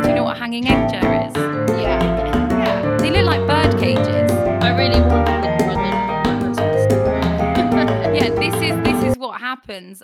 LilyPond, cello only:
\new Staff \with { instrumentName = "Cello" } { \clef bass \time 4/4 \key d \minor \tempo 4 = 184 bes,8 r4. cis8 r8 cis8 r8 | f,8 a,4 c4 d4 c8 | bes,8 a,4 fis,2 a,8~ | a,8 bes,4 c8 d8 bes,4 d8 |
ees8 f4 g4. r4 | g,8 aes,4 c4 c4 c8 | a,8 g,4 f,2 a,8 | }